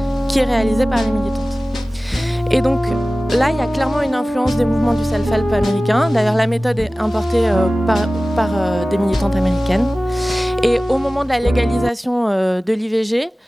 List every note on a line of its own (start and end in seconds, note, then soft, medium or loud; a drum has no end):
0.00 2.08 F1 medium
0.00 2.09 G#3 soft
0.00 0.56 C#4 medium
0.00 2.13 C#4 soft
0.00 2.15 D#4 soft
0.00 2.11 C5 soft
0.55 2.12 A#3 soft
0.55 1.91 C#4 medium
0.96 brush sweep soft
0.96 snare soft
0.96 hi-hat pedal soft
1.74 snare soft
2.12 4.02 A#1 medium
2.12 3.26 F4 medium
2.12 brush sweep soft
2.12 snare soft
2.87 6.77 G#3 soft
2.87 5.20 B3 soft
2.87 6.79 D5 soft
2.92 6.80 F4 soft
3.29 4.10 D#4 medium
3.29 brush sweep soft
3.29 snare soft
3.29 hi-hat pedal medium
4.05 5.24 D4 medium
4.05 muted upright bass stroke soft
4.45 5.58 F1 medium
4.45 brush sweep soft
4.45 snare soft
5.22 6.78 B3 soft
5.22 6.80 D4 soft
5.27 6.37 G#4 medium
5.61 6.74 A#2 medium
5.61 brush sweep soft
5.61 snare soft
5.61 hi-hat pedal soft
6.79 9.08 D#2 medium
6.79 brush sweep soft
6.87 8.03 F4 medium
7.53 11.44 F#3 soft
7.53 11.45 A#3 soft
7.57 11.46 C#4 soft
7.57 11.47 F5 medium
7.95 brush sweep soft
7.95 snare soft
7.95 hi-hat pedal soft
8.02 9.21 D#4 medium
8.72 11.46 D#4 soft
8.72 11.47 F#4 soft
8.72 11.45 C5 soft
9.13 11.42 A#1 medium
9.13 brush sweep soft
9.13 snare soft
9.20 9.96 C#4 medium
9.94 11.30 F#4 medium
10.29 brush sweep soft
10.29 snare soft
10.29 hi-hat pedal soft
11.43 11.89 C#2 medium
11.43 11.89 G#3 soft
11.43 11.89 B3 soft
11.43 11.89 D5 soft
11.43 brush sweep soft
11.48 11.89 F4 medium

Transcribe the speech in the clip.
qui est réalisé par les militantes. Et donc, Là, il y a clairement une influence des mouvements du self-help américain. D'ailleurs, la méthode est importée euh, par, euh, des militantes américaines. Et au moment de la légalisation euh, de l'IVG,